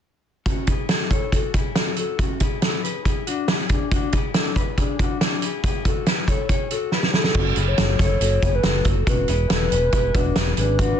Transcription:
0.46 C#4 F#4, kick, closed hi-hat
0.67 E4 G#4, kick, closed hi-hat
0.89 F#4 A4, snare, closed hi-hat
1.11 A4 C#5, kick, closed hi-hat
1.32 F#4 A4, kick, closed hi-hat
1.54 E4 G#4, kick, closed hi-hat
1.76 F#4 A4, snare, closed hi-hat
1.96 F#4 A4, closed hi-hat
2.19 C#4 F#4, kick, closed hi-hat
2.40 E4 G#4, kick, closed hi-hat
2.62 E4 A4, snare, closed hi-hat
2.84 G#4 B4, closed hi-hat
3.05 E4 G#4, kick, closed hi-hat
3.27 D4 F#4, closed hi-hat
3.48 E4 G#4, snare, closed hi-hat
3.69 D4 G#4, kick, closed hi-hat
3.92 D4 F#4, kick, closed hi-hat
4.12 E4 G#4, kick, closed hi-hat
4.34 D4 A4, snare, closed hi-hat
4.56 G#4 B4, kick, closed hi-hat
4.78 D4 G#4, kick, closed hi-hat
4.99 D4 F#4, kick, closed hi-hat
5.21 D4 G#4, snare, closed hi-hat
5.42 E4 G#4, closed hi-hat
5.64 E4 G#4, kick, closed hi-hat
5.85 F#4 A4, kick, closed hi-hat
6.06 G#4 B4, snare, closed hi-hat
6.28 A4 C#5, kick, closed hi-hat
6.49 G#4 C#5, kick, closed hi-hat
6.71 F#4 A4, closed hi-hat
6.92 G#4 B4, snare
7.03 snare
7.14 E4 G#4 A4, snare
7.24 snare
7.34 F#1 C#4 F#4, kick, crash
7.56 F#1 E4 G#4, closed hi-hat
7.68 C#5
7.78 F#1 F#4 A4, snare, closed hi-hat
7.99 F#1 A4 C#5, kick, snare, closed hi-hat
8.20 F#1 F#4 A4, closed hi-hat
8.42 F#1 E4 G#4, kick, closed hi-hat
8.55 B4
8.63 F#1 F#4 A4, snare, closed hi-hat
8.85 F#1 F#4 A4, kick, closed hi-hat
9.07 E1 C#4 F#4 B4, kick, closed hi-hat
9.28 E1 E4 G#4 B4, closed hi-hat
9.50 E1 E4 A4, snare, closed hi-hat
9.72 E1 G#4 B4, closed hi-hat
9.92 E1 E4 G#4, kick, closed hi-hat
10.15 E1 D4 F#4, kick, closed hi-hat
10.36 E1 E4 G#4, snare, closed hi-hat
10.57 G#1 D4 G#4 B4, closed hi-hat
10.79 D4 F#4, kick, closed hi-hat

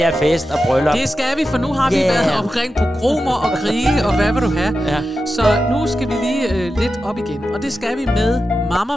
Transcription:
Already playing: F4 G#4 A#4 D#5
0.11 D#2 D#4 G4 A#4 C5 F5
0.53 D#4 A#4 C5 D#5 G5
0.78 D#4 G4 A#4 C5
1.20 D#4 A#4 C5
1.44 A#1 D#4 G4 A#4 C5
1.85 D#4 A#4 C5
2.09 D#4 G4 A#4 C5
2.75 D#2 F#4 A#4 D#5 F#5
3.17 F#4 A#4 F#5
3.41 D#4 A#4 D#5 F#5
3.83 A#1 F4 G#5
4.09 A#1 D#4 F#5
4.50 F#4 A#4 F#5
4.75 F#4 A#4 D#5 F#5
5.16 F#4 A#4 F#5
5.41 G#1 B3 D#4 G#4 A#4 B4 F5
5.84 D#4 G#4 B4
5.95 D#5
6.08 B3 D#4 G#4 B4 D#5
6.49 D#2
6.75 D#2 G#3 B4
7.16 D#4 G#4 B4
7.42 D#4 G#4 B4
7.82 D#4 G#4 B4
8.06 A#1 F4 A#4 D5 F5
8.50 F4 A#4 F5

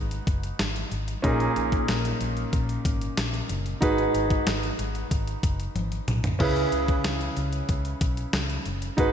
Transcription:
Already playing: G#1 G#2 D#4 F#4 G#4 B4
0.11 closed hi-hat
0.27 F#1, kick, closed hi-hat
0.43 closed hi-hat
0.59 G#1, snare, closed hi-hat
0.76 closed hi-hat
0.92 G#1, closed hi-hat
1.08 closed hi-hat
1.22 A#1 A#2 C#4 D#4 G#4 A#4, kick, closed hi-hat
1.40 closed hi-hat
1.56 A#1, closed hi-hat
1.72 kick, closed hi-hat
1.88 A#1, snare, closed hi-hat
2.05 closed hi-hat
2.21 A#1, closed hi-hat
2.37 closed hi-hat
2.53 A#1, kick, closed hi-hat
2.69 closed hi-hat
2.85 G#1, kick, closed hi-hat
3.01 closed hi-hat
3.17 A#1, snare, closed hi-hat
3.34 closed hi-hat
3.49 F#1, closed hi-hat
3.66 closed hi-hat
3.81 G#1 G#2 D#4 F#4 G#4 B4, kick, closed hi-hat
3.98 closed hi-hat
4.14 G#1, closed hi-hat
4.30 kick, closed hi-hat
4.46 G#1, snare, closed hi-hat
4.63 closed hi-hat
4.79 G#1, closed hi-hat
4.95 closed hi-hat
5.11 G#1, kick, closed hi-hat
5.27 closed hi-hat
5.43 F#1, kick, closed hi-hat
5.60 closed hi-hat
5.75 G#1, closed hi-hat, high tom
5.92 closed hi-hat
6.08 B1, closed hi-hat, mid tom
6.24 closed hi-hat, floor tom
6.39 C#2 C#3 C#4 E4 G#4 B4, kick, crash
6.56 closed hi-hat
6.72 C#2, closed hi-hat
6.88 kick, closed hi-hat
7.04 C#2, snare, closed hi-hat
7.21 closed hi-hat
7.37 C#2, closed hi-hat
7.53 closed hi-hat
7.69 C#2, kick, closed hi-hat
7.85 closed hi-hat
8.01 B1, kick, closed hi-hat
8.17 closed hi-hat
8.33 C#2, snare, closed hi-hat
8.50 closed hi-hat
8.66 F#1, closed hi-hat
8.82 closed hi-hat
8.97 G#1 G#2 D#4 F#4 G#4 B4, kick, closed hi-hat

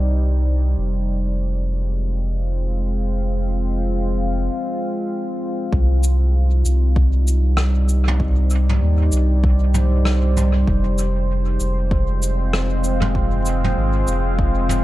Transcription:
Already playing: C2 G3 D#4 C5 D5
0.78 F1 G#3
0.90 C4 F4
1.37 F5
5.73 C2 G3, kick
5.80 D#4
6.03 cabasa
6.52 C5
6.65 C2, cabasa
6.73 D5
6.96 kick
7.28 cabasa
7.57 cross-stick
7.89 cabasa
8.08 mid tom
8.20 kick
8.50 cabasa
8.69 mid tom
8.82 D#2
9.12 C2, cabasa
9.44 kick
9.74 mid tom, cabasa
10.05 cross-stick
10.37 mid tom, cabasa
10.67 F1 G#3, kick
10.81 C4
10.98 cabasa
11.09 F4
11.54 F5
11.60 F1, cabasa
11.91 kick
12.22 cabasa
12.53 cross-stick
12.84 cabasa
13.02 mid tom
13.15 kick
13.46 cabasa
13.64 mid tom
13.77 G#1
14.07 F1, cabasa
14.39 kick
14.69 mid tom, cabasa

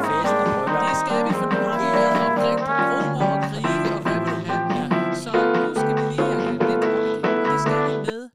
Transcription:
Already playing: G#2
0.04 C4 D#4, high conga, high timbale, long guiro, maracas
0.23 G3 G#3 A#3 C4 D4, high conga, high timbale
0.46 high conga, short guiro, maracas
0.66 D#2 G3 A#3 C4 D#4, high conga, high timbale, short guiro, maracas
0.87 high conga, high timbale, long guiro, maracas
1.09 G3 A#3 C4 D4, high conga
1.29 E2 G#3 C4, high conga, high timbale, short guiro, maracas
1.51 G3 G#3 A#3 C4, high conga, high timbale, short guiro, maracas
1.72 A#3 E4, high conga, long guiro, maracas
1.93 G3 A#3 D4, high conga, high timbale
2.15 high conga, high timbale, short guiro, maracas
2.35 D#2 G3 A#3 C4 D4, high conga, short guiro, maracas
2.57 A#3 C#4, high conga, high timbale, long guiro, maracas
2.78 G3 C#4 F4, high conga, high timbale
3.00 D2, high conga, short guiro, maracas
3.20 G3 C#4 G4, high conga, short guiro, maracas
3.42 high conga, high timbale, long guiro, maracas
3.63 F3 C4 E4, high conga, high timbale
3.84 high conga, short guiro, maracas
4.05 A1 F3 C4 E4, high conga, high timbale, short guiro, maracas
4.26 high conga, high timbale, long guiro, maracas
4.48 F3 C4 G4, high conga
4.69 G1, high conga, high timbale, low timbale, short guiro, maracas
4.90 F3 C4 E4, high conga, high timbale, short guiro, maracas
5.12 high conga, long guiro, maracas
5.33 A3 B3 F4, high conga, high timbale
5.54 high conga, high timbale, short guiro, maracas
5.75 D2 A3 B3 G4, high conga, short guiro, maracas
5.97 high conga, high timbale, long guiro, maracas
6.18 A3 B3 F4, high conga, high timbale
6.32 low timbale
6.38 G1, high conga, short guiro, maracas
6.46 low timbale
6.60 A3 B3 F4, high conga, low timbale, short guiro, maracas
6.82 A3 B3 E4, high conga, high timbale, long guiro, maracas
7.03 high conga, maracas
7.23 A3 B3 E4, high conga, high timbale, short guiro, maracas
7.44 D2 E4, high conga, high timbale, short guiro, maracas
7.65 A3 B3 D4 E4, high conga, low conga, high timbale, long guiro, maracas
7.87 G3, high conga, maracas

